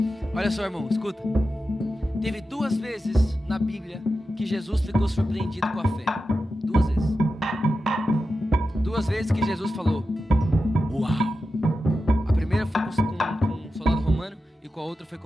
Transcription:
0.00 taiko high medium
0.22 taiko medium
0.34 taiko high soft
0.45 taiko high medium
0.79 taiko high soft
0.90 taiko high medium
1.24 taiko high soft
1.35 taiko medium
1.35 taiko high medium
1.69 taiko high soft
1.80 taiko high medium
2.03 taiko medium
2.15 taiko high medium
2.26 taiko high medium
2.60 taiko high soft
2.71 taiko high medium
3.05 taiko high soft
3.15 taiko medium
3.15 taiko high medium
3.50 taiko high soft
3.60 taiko high medium
3.95 taiko high soft
4.06 taiko high medium
4.28 taiko high soft
4.39 taiko high soft
4.51 taiko high soft
4.73 taiko medium
4.84 taiko high soft
4.95 taiko medium
4.95 taiko low-mid medium
4.95 taiko high medium
4.95 high woodblock soft
5.18 taiko medium
5.18 taiko low-mid medium
5.18 taiko high medium
5.29 taiko high soft
5.40 taiko low-mid medium
5.40 taiko high medium
5.40 high woodblock soft
5.62 taiko rim medium
5.62 taiko high medium
5.74 taiko high soft
5.84 taiko low-mid medium
5.84 taiko high medium
5.84 high woodblock soft
6.07 taiko rim medium
6.07 taiko high soft
6.07 high woodblock soft
6.17 taiko high medium
6.29 taiko low-mid medium
6.29 taiko high medium
6.29 high woodblock soft
6.51 taiko high soft
6.63 taiko high soft
6.74 taiko loud
6.74 taiko mid medium
6.74 taiko high medium
6.74 high woodblock soft
6.97 taiko medium
6.97 taiko mid medium
6.97 taiko high medium
7.09 taiko high soft
7.20 taiko mid medium
7.20 taiko high medium
7.20 high woodblock soft
7.42 taiko rim medium
7.42 taiko high soft
7.52 taiko high medium
7.63 taiko mid medium
7.63 taiko high medium
7.63 high woodblock soft
7.86 taiko rim medium
7.86 taiko high soft
7.86 high woodblock soft
7.97 taiko high medium
8.08 taiko mid medium
8.08 taiko high medium
8.08 high woodblock soft
8.30 taiko high soft
8.41 taiko high soft
8.52 taiko medium
8.52 taiko high medium
8.52 high woodblock medium
8.75 taiko medium
8.75 taiko high medium
8.87 taiko high soft
8.97 taiko high medium
8.97 high woodblock soft
9.08 taiko low-mid medium
9.20 taiko high medium
9.30 taiko low-mid medium
9.30 taiko high soft
9.41 taiko low-mid medium
9.41 taiko high medium
9.41 high woodblock medium
9.64 taiko high soft
9.64 high woodblock soft
9.75 taiko high soft
9.86 taiko low-mid medium
9.86 taiko high medium
9.86 high woodblock soft
10.09 taiko high soft
10.20 taiko high soft
10.31 taiko medium
10.31 taiko low-mid medium
10.31 taiko mid medium
10.31 taiko high medium
10.31 high woodblock soft
10.42 taiko low-mid medium
10.42 taiko mid medium
10.52 taiko medium
10.52 taiko low-mid medium
10.52 taiko mid medium
10.52 taiko high medium
10.65 taiko high medium
10.75 taiko low-mid medium
10.75 taiko mid medium
10.75 taiko high medium
10.75 high woodblock soft
10.98 taiko high soft
11.08 taiko low-mid medium
11.08 taiko mid medium
11.08 taiko high medium
11.20 taiko high medium
11.20 high woodblock soft
11.42 taiko high soft
11.54 taiko high medium
11.64 taiko low-mid medium
11.64 taiko mid medium
11.64 taiko high medium
11.64 high woodblock soft
11.86 taiko low-mid medium
11.86 taiko mid medium
11.86 taiko high soft
11.97 taiko high soft
12.07 taiko medium
12.07 taiko low-mid medium
12.07 taiko high medium
12.07 high woodblock soft
12.29 taiko medium
12.29 taiko low-mid medium
12.29 taiko high medium
12.43 taiko high soft
12.53 taiko low-mid medium
12.53 taiko high medium
12.53 high woodblock soft
12.75 taiko rim medium
12.75 taiko high medium
12.87 taiko high medium
12.98 taiko low-mid medium
12.98 taiko high medium
12.98 high woodblock soft
13.20 taiko rim medium
13.20 taiko high soft
13.20 high woodblock soft
13.31 taiko high soft
13.41 taiko low-mid loud
13.41 taiko high medium
13.41 high woodblock soft
13.65 taiko high soft
13.76 taiko high soft
13.86 taiko medium
13.86 taiko mid medium
13.86 taiko high medium
13.86 high woodblock medium
14.08 taiko medium
14.08 taiko mid medium
14.08 taiko high medium

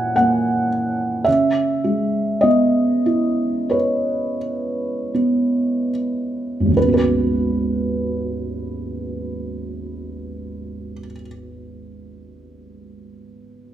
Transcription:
0.00 1.23 A#2 soft
0.00 0.14 A#3 soft
0.00 0.69 C#4 soft
0.00 1.24 E4 soft
0.00 0.16 F#5 medium
0.00 1.29 G#5 medium
0.16 1.24 A#3 soft
0.16 1.22 F#5 medium
1.24 6.70 C#3 soft
1.24 2.45 E5 medium
1.84 4.36 G#3 soft
2.41 5.11 B3 soft
2.41 3.74 D#5 medium
3.06 5.90 E4 soft
3.70 6.73 B4 soft
3.70 5.89 C#5 soft
5.14 6.73 B3 soft
6.60 10.93 G#1 soft
6.66 10.98 D#2 soft
6.72 11.04 C#3 soft
6.77 11.10 G#3 soft
6.77 6.92 B4 soft
6.83 11.16 B3 soft
6.89 11.21 F#4 soft
6.94 11.27 B4 soft

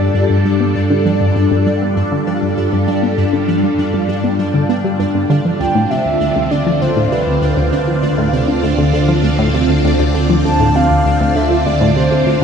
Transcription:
0.00 5.57 G2 medium
0.00 5.60 G3 medium
0.00 7.31 D4 medium
0.00 12.44 D4 medium
0.00 12.44 F4 medium
0.00 7.88 A4 medium
0.00 12.44 D5 medium
0.15 0.25 G2 medium
0.30 0.44 G2 loud
0.45 0.55 G3 medium
0.60 0.66 B3 medium
0.75 0.82 G2 medium
0.90 1.01 D3 medium
1.06 1.16 F3 medium
1.21 1.31 G2 medium
1.36 1.46 G2 medium
1.51 1.66 G2 loud
1.66 1.77 G3 medium
1.82 1.88 B3 medium
1.97 2.03 G2 medium
2.12 2.22 D3 loud
2.27 2.37 F3 medium
2.42 2.53 G2 medium
2.57 2.68 G2 medium
2.72 2.87 G2 medium
2.88 2.98 G3 medium
3.03 3.09 B3 medium
3.18 3.24 G2 medium
3.33 3.43 D3 medium
3.48 3.59 F3 medium
3.63 3.74 G2 medium
3.78 3.89 G2 medium
3.94 4.08 G2 loud
4.09 4.19 G3 medium
4.24 4.30 B3 medium
4.39 4.45 G2 medium
4.54 4.65 D3 loud
4.69 4.80 B3 medium
4.84 4.95 G3 medium
4.99 5.06 G2 loud
5.15 5.25 G2 medium
5.30 5.40 D3 loud
5.45 5.51 F3 medium
5.60 5.66 D2 medium
5.60 12.44 D2 medium
5.60 12.44 D3 medium
5.60 5.92 G5 loud
5.66 12.44 C4 medium
5.75 5.86 A2 medium
5.90 6.01 C3 medium
5.90 12.44 D5 medium
5.90 6.53 E5 loud
6.05 6.16 D2 medium
6.21 6.31 D2 medium
6.36 6.50 D2 loud
6.51 6.62 D3 medium
6.51 6.83 D5 medium
6.66 6.73 F3 medium
6.81 6.88 D2 medium
6.81 7.13 C5 medium
6.97 7.07 A2 medium
7.12 7.22 C3 medium
7.12 7.72 B4 medium
7.27 7.37 D2 medium
7.42 7.53 D2 medium
7.57 7.72 D2 medium
7.72 7.83 D3 medium
7.88 7.94 F3 medium
8.03 8.09 D2 medium
8.18 8.28 A2 medium
8.33 8.43 C3 medium
8.48 8.59 D2 medium
8.63 8.74 D2 medium
8.78 8.93 D2 loud
8.93 9.04 D3 medium
9.08 9.15 F3 medium
9.24 9.30 D2 medium
9.39 9.49 A2 loud
9.54 9.64 C3 medium
9.69 9.80 D2 medium
9.84 9.95 D2 medium
9.99 10.14 D2 loud
10.14 10.25 D3 medium
10.30 10.36 F3 medium
10.45 10.51 D2 medium
10.45 10.77 A5 loud
10.60 10.71 A2 loud
10.75 10.86 C3 medium
10.75 11.37 F5 loud
10.90 11.01 D2 medium
11.05 11.16 D2 medium
11.20 11.35 D2 loud
11.36 11.46 D3 medium
11.36 11.67 E5 medium
11.51 11.57 F3 medium
11.66 11.72 D2 medium
11.66 11.96 D5 medium
11.81 11.92 A2 loud
11.96 12.07 C3 medium
11.96 12.44 C5 medium
12.11 12.22 D2 medium
12.27 12.37 D2 medium

